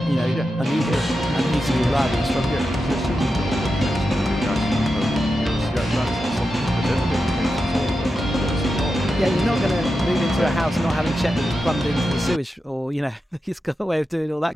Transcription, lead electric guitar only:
Already playing: C5
0.93 A#4
1.52 C5
1.66 D5
1.96 E5
2.12 F5
2.27 F5
3.19 G5
3.50 G5
3.65 E5
3.81 F5
3.96 G5
4.56 F5
4.86 E5
5.16 D5
5.45 C5
5.91 D5
5.96 D5
6.06 F5
6.28 A5
6.37 G5
6.51 A5
6.66 G5
6.83 A5
6.97 A5
7.11 G5
7.57 F5
8.16 A#4
8.78 C5
9.08 D5
9.38 F5
9.54 F5
9.84 E5
11.07 C5
11.23 D5
11.38 C5
11.53 A#4
11.69 C5
11.84 A#4

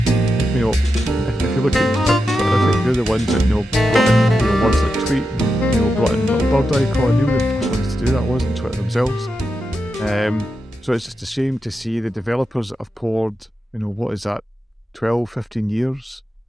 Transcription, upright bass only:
0.05 A1
0.39 C2
0.72 C#2
1.06 D2
1.17 C2
1.28 A1
1.39 D#2
1.72 G2
2.05 A2
2.39 G2
2.72 F2
2.94 muted upright bass stroke
3.06 D#2
3.38 C2
3.60 muted upright bass stroke
3.72 A1
3.93 muted upright bass stroke
4.06 A#1
4.39 C2
4.72 D2
4.93 muted upright bass stroke
5.05 C#2
5.38 C2
5.72 D2
6.05 D#2
6.39 C2
6.72 A1
7.06 A#1
7.17 A1
7.28 G1
7.39 C2
7.60 muted upright bass stroke
7.72 G1
8.05 D2
8.39 D#2
8.72 A#2
9.05 A2
9.39 G2
9.71 F2
9.93 muted upright bass stroke
10.05 G2
10.38 C2
10.72 D2
11.05 A1
11.38 G1
11.72 A#1
12.06 C2
12.40 D#2
12.73 F2
12.94 muted upright bass stroke
13.07 G2

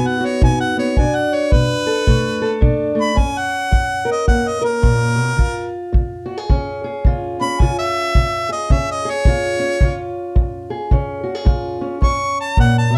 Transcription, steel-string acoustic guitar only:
Already playing: B2 B3 D#4 F#4
0.21 F#4
0.41 B2 D#4
0.77 B3
0.98 B2 D4
1.54 B2
1.87 A4
2.07 B2 A3
2.42 A4
2.61 B2 D4
2.95 A3
3.15 F#2 C#4
3.71 F#2
4.05 A#4
4.27 F#2 A#3
4.62 A#4
4.82 A#2
5.16 B2
5.37 C#3 F4
5.92 C#3
6.26 F#4
6.37 G#4
6.49 C#3 C#4
6.84 G#4
7.06 C#3 F4
7.41 C#4
7.62 C#3 F4
8.16 C#3
8.49 G#4
8.70 C#3 C#4
9.05 G#4
9.27 C#3 F4
9.59 C#4
9.81 C#3 F4
10.35 C#3
10.70 G#4
10.92 C#3 C#4
11.24 F#4
11.35 G#4
11.45 C#3 F4
11.81 C#4
12.01 F#2 C#4
12.58 A#2
12.90 B2

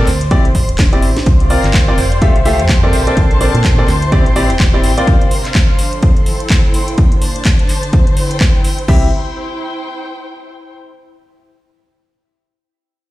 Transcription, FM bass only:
0.07 D2
0.45 A1
0.69 D1
1.02 A1
1.26 C2
1.64 G1
1.98 F1
2.36 C2
2.59 F2
2.93 A#1
3.17 A#1
3.55 A#2
3.88 D2
4.26 A1
4.50 D1
4.84 A1
8.88 C2

